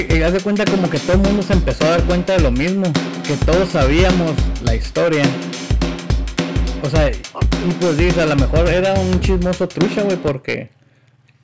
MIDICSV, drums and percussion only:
0, 0, Header, 1, 2, 480
1, 0, Start_track
1, 0, Tempo, 571429
1, 85, Time_signature, 4, 2, 24, 8
1, 8639, End_track
2, 0, Start_track
2, 0, Title_t, "Drums"
2, 86, Note_on_c, 9, 36, 105
2, 86, Note_on_c, 9, 42, 89
2, 86, Note_on_c, 9, 54, 70
2, 170, Note_off_c, 9, 36, 0
2, 170, Note_off_c, 9, 42, 0
2, 170, Note_off_c, 9, 54, 0
2, 233, Note_on_c, 9, 42, 52
2, 317, Note_off_c, 9, 42, 0
2, 326, Note_on_c, 9, 42, 76
2, 410, Note_off_c, 9, 42, 0
2, 472, Note_on_c, 9, 42, 58
2, 556, Note_off_c, 9, 42, 0
2, 564, Note_on_c, 9, 38, 122
2, 566, Note_on_c, 9, 39, 89
2, 566, Note_on_c, 9, 42, 71
2, 568, Note_on_c, 9, 54, 105
2, 648, Note_off_c, 9, 38, 0
2, 650, Note_off_c, 9, 39, 0
2, 650, Note_off_c, 9, 42, 0
2, 652, Note_off_c, 9, 54, 0
2, 713, Note_on_c, 9, 42, 57
2, 797, Note_off_c, 9, 42, 0
2, 806, Note_on_c, 9, 46, 76
2, 806, Note_on_c, 9, 54, 68
2, 890, Note_off_c, 9, 46, 0
2, 890, Note_off_c, 9, 54, 0
2, 953, Note_on_c, 9, 36, 99
2, 953, Note_on_c, 9, 42, 53
2, 1037, Note_off_c, 9, 36, 0
2, 1037, Note_off_c, 9, 42, 0
2, 1044, Note_on_c, 9, 42, 84
2, 1044, Note_on_c, 9, 54, 71
2, 1046, Note_on_c, 9, 38, 74
2, 1128, Note_off_c, 9, 42, 0
2, 1128, Note_off_c, 9, 54, 0
2, 1130, Note_off_c, 9, 38, 0
2, 1189, Note_on_c, 9, 42, 57
2, 1273, Note_off_c, 9, 42, 0
2, 1284, Note_on_c, 9, 36, 101
2, 1284, Note_on_c, 9, 42, 74
2, 1284, Note_on_c, 9, 54, 75
2, 1368, Note_off_c, 9, 36, 0
2, 1368, Note_off_c, 9, 42, 0
2, 1368, Note_off_c, 9, 54, 0
2, 1432, Note_on_c, 9, 42, 60
2, 1516, Note_off_c, 9, 42, 0
2, 1521, Note_on_c, 9, 42, 74
2, 1523, Note_on_c, 9, 54, 81
2, 1525, Note_on_c, 9, 38, 117
2, 1525, Note_on_c, 9, 39, 82
2, 1605, Note_off_c, 9, 42, 0
2, 1607, Note_off_c, 9, 54, 0
2, 1609, Note_off_c, 9, 38, 0
2, 1609, Note_off_c, 9, 39, 0
2, 1669, Note_on_c, 9, 36, 104
2, 1669, Note_on_c, 9, 42, 64
2, 1753, Note_off_c, 9, 36, 0
2, 1753, Note_off_c, 9, 42, 0
2, 1765, Note_on_c, 9, 42, 74
2, 1765, Note_on_c, 9, 54, 69
2, 1849, Note_off_c, 9, 42, 0
2, 1849, Note_off_c, 9, 54, 0
2, 1910, Note_on_c, 9, 42, 58
2, 1994, Note_off_c, 9, 42, 0
2, 2004, Note_on_c, 9, 42, 88
2, 2004, Note_on_c, 9, 54, 73
2, 2005, Note_on_c, 9, 36, 117
2, 2088, Note_off_c, 9, 42, 0
2, 2088, Note_off_c, 9, 54, 0
2, 2089, Note_off_c, 9, 36, 0
2, 2150, Note_on_c, 9, 42, 51
2, 2234, Note_off_c, 9, 42, 0
2, 2246, Note_on_c, 9, 42, 82
2, 2330, Note_off_c, 9, 42, 0
2, 2391, Note_on_c, 9, 42, 58
2, 2475, Note_off_c, 9, 42, 0
2, 2483, Note_on_c, 9, 38, 118
2, 2484, Note_on_c, 9, 39, 102
2, 2485, Note_on_c, 9, 42, 65
2, 2487, Note_on_c, 9, 54, 101
2, 2567, Note_off_c, 9, 38, 0
2, 2568, Note_off_c, 9, 39, 0
2, 2569, Note_off_c, 9, 42, 0
2, 2571, Note_off_c, 9, 54, 0
2, 2633, Note_on_c, 9, 42, 55
2, 2717, Note_off_c, 9, 42, 0
2, 2725, Note_on_c, 9, 46, 82
2, 2725, Note_on_c, 9, 54, 66
2, 2809, Note_off_c, 9, 46, 0
2, 2809, Note_off_c, 9, 54, 0
2, 2871, Note_on_c, 9, 42, 55
2, 2872, Note_on_c, 9, 36, 94
2, 2955, Note_off_c, 9, 42, 0
2, 2956, Note_off_c, 9, 36, 0
2, 2962, Note_on_c, 9, 42, 85
2, 2963, Note_on_c, 9, 54, 74
2, 2964, Note_on_c, 9, 38, 75
2, 3046, Note_off_c, 9, 42, 0
2, 3047, Note_off_c, 9, 54, 0
2, 3048, Note_off_c, 9, 38, 0
2, 3107, Note_on_c, 9, 42, 54
2, 3191, Note_off_c, 9, 42, 0
2, 3203, Note_on_c, 9, 36, 93
2, 3203, Note_on_c, 9, 54, 76
2, 3204, Note_on_c, 9, 42, 77
2, 3287, Note_off_c, 9, 36, 0
2, 3287, Note_off_c, 9, 54, 0
2, 3288, Note_off_c, 9, 42, 0
2, 3351, Note_on_c, 9, 42, 57
2, 3353, Note_on_c, 9, 36, 113
2, 3435, Note_off_c, 9, 42, 0
2, 3437, Note_off_c, 9, 36, 0
2, 3439, Note_on_c, 9, 42, 70
2, 3441, Note_on_c, 9, 54, 82
2, 3443, Note_on_c, 9, 38, 108
2, 3446, Note_on_c, 9, 39, 90
2, 3523, Note_off_c, 9, 42, 0
2, 3525, Note_off_c, 9, 54, 0
2, 3527, Note_off_c, 9, 38, 0
2, 3530, Note_off_c, 9, 39, 0
2, 3588, Note_on_c, 9, 42, 58
2, 3672, Note_off_c, 9, 42, 0
2, 3681, Note_on_c, 9, 42, 69
2, 3682, Note_on_c, 9, 36, 99
2, 3682, Note_on_c, 9, 54, 70
2, 3765, Note_off_c, 9, 42, 0
2, 3766, Note_off_c, 9, 36, 0
2, 3766, Note_off_c, 9, 54, 0
2, 3827, Note_on_c, 9, 42, 59
2, 3911, Note_off_c, 9, 42, 0
2, 3921, Note_on_c, 9, 42, 92
2, 3921, Note_on_c, 9, 54, 66
2, 3923, Note_on_c, 9, 36, 104
2, 4005, Note_off_c, 9, 42, 0
2, 4005, Note_off_c, 9, 54, 0
2, 4007, Note_off_c, 9, 36, 0
2, 4068, Note_on_c, 9, 42, 56
2, 4152, Note_off_c, 9, 42, 0
2, 4162, Note_on_c, 9, 42, 75
2, 4246, Note_off_c, 9, 42, 0
2, 4310, Note_on_c, 9, 42, 60
2, 4394, Note_off_c, 9, 42, 0
2, 4403, Note_on_c, 9, 38, 114
2, 4405, Note_on_c, 9, 39, 96
2, 4405, Note_on_c, 9, 42, 68
2, 4407, Note_on_c, 9, 54, 92
2, 4487, Note_off_c, 9, 38, 0
2, 4489, Note_off_c, 9, 39, 0
2, 4489, Note_off_c, 9, 42, 0
2, 4491, Note_off_c, 9, 54, 0
2, 4552, Note_on_c, 9, 42, 57
2, 4636, Note_off_c, 9, 42, 0
2, 4644, Note_on_c, 9, 46, 78
2, 4644, Note_on_c, 9, 54, 67
2, 4728, Note_off_c, 9, 46, 0
2, 4728, Note_off_c, 9, 54, 0
2, 4792, Note_on_c, 9, 36, 100
2, 4792, Note_on_c, 9, 42, 56
2, 4876, Note_off_c, 9, 36, 0
2, 4876, Note_off_c, 9, 42, 0
2, 4884, Note_on_c, 9, 42, 82
2, 4885, Note_on_c, 9, 54, 72
2, 4887, Note_on_c, 9, 38, 77
2, 4968, Note_off_c, 9, 42, 0
2, 4969, Note_off_c, 9, 54, 0
2, 4971, Note_off_c, 9, 38, 0
2, 5029, Note_on_c, 9, 42, 57
2, 5113, Note_off_c, 9, 42, 0
2, 5124, Note_on_c, 9, 36, 98
2, 5124, Note_on_c, 9, 54, 74
2, 5125, Note_on_c, 9, 42, 79
2, 5208, Note_off_c, 9, 36, 0
2, 5208, Note_off_c, 9, 54, 0
2, 5209, Note_off_c, 9, 42, 0
2, 5271, Note_on_c, 9, 42, 55
2, 5355, Note_off_c, 9, 42, 0
2, 5362, Note_on_c, 9, 42, 76
2, 5363, Note_on_c, 9, 54, 83
2, 5365, Note_on_c, 9, 38, 119
2, 5365, Note_on_c, 9, 39, 85
2, 5446, Note_off_c, 9, 42, 0
2, 5447, Note_off_c, 9, 54, 0
2, 5449, Note_off_c, 9, 38, 0
2, 5449, Note_off_c, 9, 39, 0
2, 5509, Note_on_c, 9, 36, 101
2, 5509, Note_on_c, 9, 42, 61
2, 5593, Note_off_c, 9, 36, 0
2, 5593, Note_off_c, 9, 42, 0
2, 5603, Note_on_c, 9, 42, 71
2, 5604, Note_on_c, 9, 54, 68
2, 5687, Note_off_c, 9, 42, 0
2, 5688, Note_off_c, 9, 54, 0
2, 5750, Note_on_c, 9, 42, 60
2, 5834, Note_off_c, 9, 42, 0
2, 5843, Note_on_c, 9, 42, 93
2, 5843, Note_on_c, 9, 54, 69
2, 5844, Note_on_c, 9, 36, 113
2, 5927, Note_off_c, 9, 42, 0
2, 5927, Note_off_c, 9, 54, 0
2, 5928, Note_off_c, 9, 36, 0
2, 5990, Note_on_c, 9, 42, 56
2, 6074, Note_off_c, 9, 42, 0
2, 6084, Note_on_c, 9, 42, 81
2, 6168, Note_off_c, 9, 42, 0
2, 6228, Note_on_c, 9, 42, 61
2, 6231, Note_on_c, 9, 36, 111
2, 6312, Note_off_c, 9, 42, 0
2, 6315, Note_off_c, 9, 36, 0
2, 6321, Note_on_c, 9, 38, 116
2, 6323, Note_on_c, 9, 42, 70
2, 6324, Note_on_c, 9, 39, 90
2, 6325, Note_on_c, 9, 54, 101
2, 6405, Note_off_c, 9, 38, 0
2, 6407, Note_off_c, 9, 42, 0
2, 6408, Note_off_c, 9, 39, 0
2, 6409, Note_off_c, 9, 54, 0
2, 6472, Note_on_c, 9, 42, 56
2, 6556, Note_off_c, 9, 42, 0
2, 6564, Note_on_c, 9, 54, 67
2, 6565, Note_on_c, 9, 46, 80
2, 6648, Note_off_c, 9, 54, 0
2, 6649, Note_off_c, 9, 46, 0
2, 6710, Note_on_c, 9, 42, 51
2, 6712, Note_on_c, 9, 36, 89
2, 6794, Note_off_c, 9, 42, 0
2, 6796, Note_off_c, 9, 36, 0
2, 6803, Note_on_c, 9, 42, 90
2, 6803, Note_on_c, 9, 54, 76
2, 6805, Note_on_c, 9, 38, 74
2, 6887, Note_off_c, 9, 42, 0
2, 6887, Note_off_c, 9, 54, 0
2, 6889, Note_off_c, 9, 38, 0
2, 6948, Note_on_c, 9, 42, 55
2, 7032, Note_off_c, 9, 42, 0
2, 7042, Note_on_c, 9, 54, 75
2, 7043, Note_on_c, 9, 36, 99
2, 7043, Note_on_c, 9, 42, 76
2, 7126, Note_off_c, 9, 54, 0
2, 7127, Note_off_c, 9, 36, 0
2, 7127, Note_off_c, 9, 42, 0
2, 7190, Note_on_c, 9, 42, 60
2, 7193, Note_on_c, 9, 36, 103
2, 7274, Note_off_c, 9, 42, 0
2, 7277, Note_off_c, 9, 36, 0
2, 7281, Note_on_c, 9, 42, 74
2, 7283, Note_on_c, 9, 39, 80
2, 7283, Note_on_c, 9, 48, 60
2, 7365, Note_off_c, 9, 42, 0
2, 7367, Note_off_c, 9, 39, 0
2, 7367, Note_off_c, 9, 48, 0
2, 7430, Note_on_c, 9, 42, 58
2, 7514, Note_off_c, 9, 42, 0
2, 7523, Note_on_c, 9, 45, 96
2, 7523, Note_on_c, 9, 46, 67
2, 7607, Note_off_c, 9, 45, 0
2, 7607, Note_off_c, 9, 46, 0
2, 7668, Note_on_c, 9, 42, 59
2, 7669, Note_on_c, 9, 43, 92
2, 7752, Note_off_c, 9, 42, 0
2, 7753, Note_off_c, 9, 43, 0
2, 7762, Note_on_c, 9, 42, 85
2, 7764, Note_on_c, 9, 36, 93
2, 7846, Note_off_c, 9, 42, 0
2, 7848, Note_off_c, 9, 36, 0
2, 7910, Note_on_c, 9, 42, 51
2, 7994, Note_off_c, 9, 42, 0
2, 8004, Note_on_c, 9, 42, 68
2, 8088, Note_off_c, 9, 42, 0
2, 8150, Note_on_c, 9, 42, 49
2, 8234, Note_off_c, 9, 42, 0
2, 8240, Note_on_c, 9, 38, 110
2, 8242, Note_on_c, 9, 42, 57
2, 8324, Note_off_c, 9, 38, 0
2, 8326, Note_off_c, 9, 42, 0
2, 8391, Note_on_c, 9, 42, 53
2, 8475, Note_off_c, 9, 42, 0
2, 8483, Note_on_c, 9, 42, 73
2, 8567, Note_off_c, 9, 42, 0
2, 8639, End_track
0, 0, End_of_file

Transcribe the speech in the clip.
eh, haz de cuenta como que todo el mundo se empezó a dar cuenta de lo mismo. Que todos sabíamos la historia. O sea, y pues dice, a lo mejor era un chismoso trucha, güey, porque.